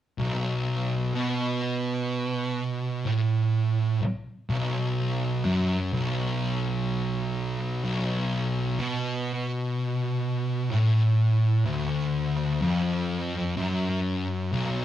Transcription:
0.18 distorted electric guitar B1
1.14 distorted electric guitar B2
3.05 distorted electric guitar A2
4.01 muted distorted electric guitar stroke
4.49 distorted electric guitar B1
5.45 distorted electric guitar F#2
5.93 distorted electric guitar B1
7.84 distorted electric guitar B1
8.79 distorted electric guitar B2
10.70 distorted electric guitar A2
11.66 distorted electric guitar D2
12.62 distorted electric guitar F2
13.57 distorted electric guitar F#2
14.52 distorted electric guitar B1

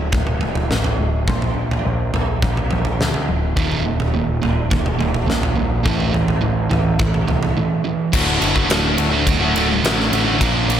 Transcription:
Already playing: picked electric bass D1, clean electric guitar D2 A2
0.12 picked electric bass D1, clean electric guitar D2 A2, kick, floor tom
0.27 mid tom
0.41 picked electric bass D1, clean electric guitar D2 A2, floor tom
0.55 floor tom
0.70 picked electric bass A1, clean electric guitar D2 A2, snare
0.84 floor tom
0.99 picked electric bass D1, clean electric guitar D2 A2
1.28 picked electric bass A#1, clean electric guitar A#2 F3 A#3, kick, floor tom
1.42 floor tom
1.56 picked electric bass A#1, clean electric guitar A#2 F3
1.71 floor tom
1.85 picked electric bass A#1, clean electric guitar A#2 F3
2.13 picked electric bass A#1, clean electric guitar A#2 F3, floor tom
2.42 picked electric bass A#1, clean electric guitar A#2 F3, kick, floor tom
2.57 mid tom
2.71 picked electric bass A#1, clean electric guitar A#2 F3, floor tom
2.85 floor tom
3.00 picked electric bass D2, clean electric guitar A#2 F3, snare
3.14 floor tom
3.28 picked electric bass D1, clean electric guitar A#2 F3
3.56 distorted electric guitar D#2 A#2 D#3, kick, floor tom
3.72 floor tom
3.85 picked electric bass D#1, distorted electric guitar D#2 A#2
4.00 floor tom
4.14 picked electric bass D#1, distorted electric guitar D#2 A#2
4.42 picked electric bass D#1, distorted electric guitar D#2 A#2, floor tom
4.70 picked electric bass D#1, distorted electric guitar D#2 A#2, kick, floor tom
4.86 mid tom
4.99 picked electric bass D#1, distorted electric guitar D#2 A#2, floor tom
5.14 floor tom
5.26 picked electric bass A#1, distorted electric guitar D#2 A#2, snare
5.43 floor tom
5.56 picked electric bass A#1, distorted electric guitar D#2 A#2
5.83 picked electric bass A1, distorted electric guitar A2 E3 A3, kick, floor tom
6.00 floor tom
6.13 picked electric bass A1, distorted electric guitar A2 E3, floor tom
6.28 floor tom
6.41 picked electric bass A1, distorted electric guitar A2 E3
6.70 picked electric bass A1, distorted electric guitar A2 E3, floor tom
6.99 picked electric bass A1, distorted electric guitar A2 E3, kick, floor tom
7.14 mid tom
7.27 picked electric bass C2, distorted electric guitar A2 E3, floor tom
7.43 floor tom
7.57 distorted electric guitar A2 E3
7.84 distorted electric guitar A2 E3
8.12 picked electric bass D1, distorted electric guitar D2 A2 D3 A3 F#4, kick, crash
8.40 picked electric bass F#1, distorted electric guitar A2 D3 A3 F#4, ride
8.54 distorted electric guitar D3 A3 F#4, kick
8.69 picked electric bass D1, distorted electric guitar D2 A2 D3 A3 F#4, snare, ride
8.97 picked electric bass D1, distorted electric guitar A2 D3 A3 F#4, muted distorted electric guitar stroke, ride
9.11 distorted electric guitar D3 A3 F#4, muted distorted electric guitar stroke
9.27 picked electric bass D1, kick, ride
9.39 distorted electric guitar D3 A3 F#4
9.54 picked electric bass D1, distorted electric guitar A2 D3 A3 F#4, ride
9.70 muted distorted electric guitar stroke
9.83 picked electric bass A1, distorted electric guitar D2 A2 D3 A3 F#4, snare, ride
9.97 distorted electric guitar D3 A3 F#4, snare
10.11 picked electric bass A1, distorted electric guitar A2 D3 A3 F#4, ride
10.25 distorted electric guitar D3 A3 F#4
10.39 picked electric bass A#1, distorted electric guitar A#2 F3 A#3 D4 F4 A#4, kick, ride
10.68 picked electric bass A#1, distorted electric guitar A#3 D4 F4 A#4, ride

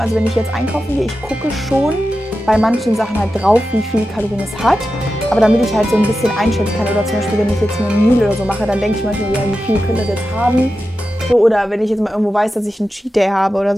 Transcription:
Already playing: upright bass F2
0.06 cuban tres C5, short guiro, maracas
0.26 cuban tres C4, high bongo, high conga, long guiro, maracas
0.47 high bongo, high conga, maracas
0.67 cuban tres A4, high bongo, high conga, short guiro, claves, maracas
0.88 upright bass C2, high bongo, high conga, short guiro, maracas
1.09 cuban tres F4, high bongo, high conga, long guiro, maracas
1.29 upright bass B1, cuban tres C4, high conga, claves, maracas
1.50 upright bass C2, high bongo, low bongo, high conga, short guiro, maracas
1.70 cuban tres G4, high bongo, high conga, short guiro, maracas
1.90 high bongo, high conga, long guiro, claves, maracas
2.11 cuban tres C5, high conga, maracas
2.32 cuban tres E4, high bongo, high conga, short guiro, maracas
2.52 upright bass G2, cuban tres C5, high conga, short guiro, maracas
2.73 high bongo, high conga, long guiro, claves, maracas
2.94 cuban tres E4, high conga, maracas
3.15 upright bass F2, high bongo, low bongo, high conga, short guiro, claves, maracas
3.36 cuban tres C5, short guiro, maracas
3.56 cuban tres C4, high bongo, high conga, long guiro, maracas
3.77 high bongo, high conga, maracas
3.97 cuban tres A4, high bongo, high conga, short guiro, claves, maracas
4.18 upright bass C2, high bongo, high conga, short guiro, maracas
4.38 cuban tres F4, high bongo, high conga, long guiro, maracas
4.53 high bongo
4.59 upright bass B1, sitar C3, cuban tres C4 A4, high conga, claves, maracas
4.67 low bongo
4.80 upright bass C2, sitar F3, cuban tres C5, short guiro, maracas
4.94 low bongo
5.01 sitar E3, cuban tres G4 C5, low conga, short guiro, maracas
5.07 low bongo
5.21 sitar G3, cuban tres D5, high bongo, high conga, long guiro, claves, maracas
5.42 cuban tres G4, high conga, maracas
5.62 sitar E3, cuban tres C5, high bongo, high conga, short guiro, maracas
5.83 upright bass G2, sitar E3, cuban tres C4 B4, high bongo, high conga, short guiro, maracas
6.04 high bongo, high conga, low conga, long guiro, claves, maracas
6.24 sitar E3, cuban tres G4 B4, high bongo, high conga, maracas
6.45 upright bass F2, high bongo, low bongo, high conga, short guiro, claves, maracas
6.65 sitar F3, cuban tres C5, high bongo, high conga, short guiro, maracas
6.86 cuban tres C4, high bongo, high conga, long guiro, maracas
7.07 sitar B2, cuban tres G4, high conga, maracas
7.27 sitar C3, cuban tres A4, high bongo, high conga, short guiro, claves, maracas
7.48 upright bass F2, sitar E3, cuban tres C5, high bongo, high conga, short guiro, maracas
7.69 sitar F3, cuban tres C5, high bongo, high conga, long guiro, maracas
7.89 cuban tres A4, high bongo, high conga, claves, maracas
8.10 upright bass C2, high bongo, low bongo, high conga, short guiro, maracas
8.31 cuban tres C5, high bongo, short guiro, maracas
8.51 high bongo, high conga, claves, maracas
8.72 cuban tres G4, high conga, maracas
8.93 high bongo, high conga, short guiro, maracas
9.12 upright bass G2, cuban tres C4, high bongo, high conga, short guiro, maracas
9.34 high bongo, high conga, low conga, long guiro, claves, maracas
9.54 cuban tres G4, high bongo, high conga, maracas
9.75 upright bass F2, high bongo, low bongo, high conga, short guiro, claves, maracas
9.95 cuban tres C5, high bongo, high conga, short guiro, maracas
10.17 cuban tres C4, high bongo, high conga, long guiro, maracas
10.37 high conga, maracas
10.57 cuban tres A4, high bongo, high conga, short guiro, claves, maracas
10.78 upright bass F2, high bongo, high conga, short guiro, maracas
10.98 cuban tres C5, high bongo, high conga, long guiro, maracas
11.19 sitar E3, cuban tres A4 C5, high bongo, high conga, claves, maracas

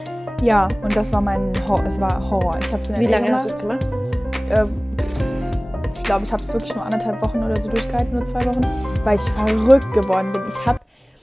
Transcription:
Already playing: felt piano C3 D#3 F3 G#3
0.06 grand piano F4 F5, closed hi-hat
0.27 grand piano D#4 D#5
0.38 808-style bass F1, kick, closed hi-hat
0.49 grand piano D4 D5
0.60 808-style bass F2
0.70 808-style bass F1, kick, cross-stick, closed hi-hat
0.82 grand piano C4 C5
0.91 clap, closed hi-hat
1.13 808-style bass C2, kick, closed hi-hat
1.34 808-style bass F1, grand piano B3 B4
1.56 808-style bass G#1, grand piano C4 C5, kick, cross-stick, clap, closed hi-hat
1.67 closed hi-hat
1.73 felt piano C3 D#3, grand piano G4
1.77 808-style bass C2, grand piano G3, felt piano G3, kick, closed hi-hat
1.81 felt piano D#4
1.98 808-style bass B1, grand piano C4 C5
2.10 808-style bass C2, kick, closed hi-hat
2.31 808-style bass D2, grand piano B3 B4
2.41 808-style bass C2, kick, cross-stick
2.52 grand piano C4 C5, closed hi-hat
2.63 clap
2.85 closed hi-hat
2.96 808-style bass C3, closed hi-hat
3.06 808-style bass C2, grand piano B3 B4
3.17 closed hi-hat
3.27 grand piano C4 C5, cross-stick, closed hi-hat
3.48 grand piano D4 D5, closed hi-hat
3.70 grand piano C4 C5
3.81 808-style bass G2, kick, closed hi-hat
3.92 grand piano B3 B4
4.03 808-style bass C3
4.13 808-style bass C2, kick, cross-stick, closed hi-hat
4.24 grand piano C4 C5
4.34 clap, closed hi-hat
4.56 808-style bass C2, kick, closed hi-hat
4.77 808-style bass C2
4.98 808-style bass C2, grand piano D4 D5, kick, cross-stick, closed hi-hat
5.10 closed hi-hat
5.16 808-style bass F1, felt piano C3 F3, grand piano C5, kick, closed hi-hat
5.21 felt piano G#3, grand piano C4
5.25 felt piano D#3
5.41 grand piano F4 F5
5.53 808-style bass F1, kick, closed hi-hat
5.74 808-style bass F2, grand piano D#4 D#5
5.84 808-style bass F1, kick, cross-stick
5.95 grand piano F4 F5, closed hi-hat
6.06 clap
6.28 closed hi-hat
6.38 808-style bass G1, closed hi-hat
6.48 808-style bass F1, grand piano D4 D5
6.60 closed hi-hat
6.70 grand piano D#4 D#5, cross-stick, closed hi-hat
6.91 grand piano F4 F5, closed hi-hat
7.13 grand piano D#4 D#5
7.24 808-style bass F1, kick, closed hi-hat
7.34 grand piano D4 D5
7.45 808-style bass F2
7.56 808-style bass F1, kick, cross-stick, closed hi-hat
7.68 grand piano C4 C5
7.77 clap, closed hi-hat
7.99 808-style bass C2, kick, closed hi-hat
8.20 808-style bass F1, grand piano B3 B4
8.41 808-style bass G#1, grand piano C4 C5, kick, cross-stick, clap, closed hi-hat
8.53 closed hi-hat
8.59 felt piano C3 D#3, grand piano G5
8.63 808-style bass C2, woodwind section C3 C4 D#4 G4, felt piano G3, grand piano G4, kick, closed hi-hat, crash
8.67 felt piano D#4
8.84 808-style bass B1, grand piano C5 C6
8.96 808-style bass C2, kick, closed hi-hat
9.17 808-style bass D2, grand piano B4 B5
9.27 808-style bass C2, kick, cross-stick
9.38 grand piano C5 C6, closed hi-hat
9.48 clap
9.70 closed hi-hat
9.81 808-style bass C3, closed hi-hat
9.91 808-style bass C2, grand piano B4 B5
10.03 closed hi-hat
10.13 grand piano C5 C6, cross-stick, closed hi-hat
10.34 grand piano D5 D6, closed hi-hat
10.55 grand piano C5 C6
10.67 808-style bass G2, kick, closed hi-hat

